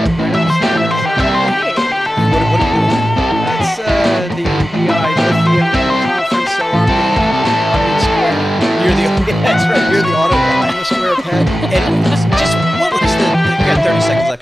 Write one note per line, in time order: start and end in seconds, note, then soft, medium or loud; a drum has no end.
0.06 kick loud
0.06 crash medium
0.19 0.32 A2 medium
0.19 0.32 E3 medium
0.33 0.45 A2 medium
0.33 0.48 E3 medium
0.33 0.48 E5 loud
0.33 crash medium
0.47 0.62 C5 medium
0.47 muted distorted electric guitar stroke medium
0.61 0.75 A2 medium
0.61 0.75 E3 loud
0.61 0.76 G4 medium
0.61 snare loud
0.61 crash medium
0.76 0.99 A2 medium
0.76 0.99 E3 medium
0.76 0.90 E5 loud
0.91 1.04 C5 medium
0.91 crash medium
1.06 1.19 G4 medium
1.17 1.45 C3 loud
1.17 1.46 G3 loud
1.17 1.46 C4 loud
1.17 1.33 E5 medium
1.17 kick loud
1.17 crash medium
1.35 1.48 C5 medium
1.48 1.61 G4 medium
1.48 crash medium
1.62 1.76 E5 loud
1.76 1.90 C5 medium
1.76 snare loud
1.76 crash medium
1.92 2.04 G4 medium
2.05 3.72 A4 medium
2.05 crash medium
2.17 2.31 A2 medium
2.17 2.31 E3 medium
2.32 2.55 A2 medium
2.32 2.55 E3 medium
2.32 kick medium
2.32 crash medium
2.60 2.72 E3 medium
2.60 2.73 B3 loud
2.60 kick loud
2.60 crash medium
2.73 2.86 A2 medium
2.73 2.87 E3 medium
2.88 3.11 A2 medium
2.88 3.12 E3 medium
2.88 snare loud
2.88 crash medium
3.16 3.30 C3 medium
3.16 3.31 G3 loud
3.16 kick loud
3.16 crash medium
3.32 3.45 A2 medium
3.32 3.46 E3 medium
3.46 muted distorted electric guitar stroke medium
3.46 crash medium
3.60 muted distorted electric guitar stroke medium
3.76 crash medium
3.87 4.15 A2 loud
3.87 4.16 E3 medium
3.87 4.16 A3 loud
3.87 kick loud
4.04 snare loud
4.04 crash medium
4.16 muted distorted electric guitar stroke medium
4.30 muted distorted electric guitar stroke medium
4.30 crash medium
4.44 4.58 G2 loud
4.44 4.59 D3 loud
4.44 kick loud
4.60 kick loud
4.60 crash medium
4.73 4.86 A2 medium
4.73 4.86 E3 medium
4.87 5.00 A2 medium
4.87 5.02 E3 medium
4.87 5.03 E5 medium
4.87 crash medium
5.02 5.17 C5 medium
5.02 muted distorted electric guitar stroke medium
5.16 5.30 A2 loud
5.16 5.30 E3 loud
5.16 5.31 G4 medium
5.16 snare loud
5.16 crash medium
5.31 5.54 A2 medium
5.31 5.54 E3 medium
5.31 5.45 E5 loud
5.45 5.60 C5 medium
5.45 crash medium
5.61 5.74 G4 medium
5.72 6.01 C3 medium
5.72 6.01 G3 loud
5.72 6.02 C4 loud
5.72 5.88 E5 medium
5.72 kick loud
5.72 crash medium
5.90 6.03 C5 medium
6.02 6.18 G4 medium
6.02 crash medium
6.18 6.31 E5 loud
6.30 6.46 C5 medium
6.30 snare loud
6.30 crash medium
6.47 6.60 G4 loud
6.60 8.28 A4 loud
6.60 crash medium
6.73 6.88 A2 medium
6.73 6.88 E3 medium
6.87 7.16 C3 medium
6.87 7.16 G3 loud
6.87 7.17 C4 loud
6.87 kick loud
6.87 crash medium
7.17 7.30 A2 medium
7.17 7.31 E3 loud
7.17 kick loud
7.17 crash medium
7.32 7.44 C3 medium
7.32 7.45 G3 loud
7.44 7.72 A2 medium
7.44 7.73 E3 medium
7.44 7.73 A3 loud
7.44 snare loud
7.44 crash medium
7.74 8.01 G2 medium
7.74 8.02 D3 loud
7.74 8.02 G3 loud
7.74 kick loud
7.74 crash medium
8.02 8.30 A2 loud
8.02 8.30 E3 medium
8.02 8.30 A3 loud
8.02 kick loud
8.02 crash medium
8.31 8.58 G2 medium
8.31 8.59 D3 medium
8.31 8.59 G3 loud
8.31 crash medium
8.60 8.87 A2 medium
8.60 8.88 E3 loud
8.60 8.88 A3 loud
8.60 snare loud
8.60 crash medium
8.88 9.16 G2 medium
8.88 9.16 D3 loud
8.88 9.16 G3 loud
8.88 kick loud
8.88 crash medium
9.17 kick loud
9.17 crash medium
9.31 9.45 A2 medium
9.31 9.45 E3 medium
9.46 9.59 A2 medium
9.46 9.60 E3 medium
9.46 10.02 F#5 medium
9.46 crash medium
9.60 muted distorted electric guitar stroke medium
9.74 9.87 A2 loud
9.74 9.87 E3 loud
9.74 snare loud
9.74 crash medium
9.88 10.11 A2 medium
9.88 10.11 E3 medium
10.03 10.31 C#5 medium
10.03 crash medium
10.31 10.58 C3 loud
10.31 10.59 G3 loud
10.31 10.59 C4 loud
10.31 10.60 B4 medium
10.31 kick loud
10.31 crash medium
10.61 11.16 E5 loud
10.61 crash medium
10.89 snare loud
10.89 crash medium
11.19 crash medium
11.32 11.45 A2 medium
11.32 11.45 E3 medium
11.46 11.69 A2 medium
11.46 11.69 E3 medium
11.46 kick medium
11.46 crash medium
11.74 11.87 E3 medium
11.74 11.88 B3 medium
11.74 kick loud
11.74 crash medium
11.88 12.02 A2 medium
11.88 12.03 E3 medium
12.03 12.26 A2 medium
12.03 12.26 E3 medium
12.03 snare loud
12.03 crash medium
12.31 12.45 C3 medium
12.31 12.45 G3 loud
12.31 12.88 E5 loud
12.31 kick loud
12.31 crash medium
12.46 12.59 A2 medium
12.46 12.60 E3 medium
12.60 muted distorted electric guitar stroke medium
12.60 crash medium
12.74 muted distorted electric guitar stroke medium
12.90 13.05 C5 loud
12.90 crash medium
13.02 13.30 A2 loud
13.02 13.31 E3 loud
13.02 13.31 A3 loud
13.02 13.32 A4 medium
13.02 kick medium
13.18 snare loud
13.18 crash medium
13.31 13.75 G4 medium
13.31 muted distorted electric guitar stroke medium
13.45 muted distorted electric guitar stroke medium
13.45 crash medium
13.59 13.73 G2 medium
13.59 13.74 D3 loud
13.59 kick medium
13.75 14.31 E4 loud
13.75 kick loud
13.75 crash medium
13.88 14.01 A2 medium
13.88 14.01 E3 medium
14.02 14.16 A2 medium
14.02 14.17 E3 medium
14.02 crash medium
14.17 muted distorted electric guitar stroke medium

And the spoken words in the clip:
Yeah, right upstairs. Uh, All right. In, in about and what, what are we doing there? That's uh, the BI Lithium conference. So I'm the I'm the square. You're the yeah, that's uh, right. The, You're the auto guy. I'm the square peg. and just what what is the? We got 30 seconds left.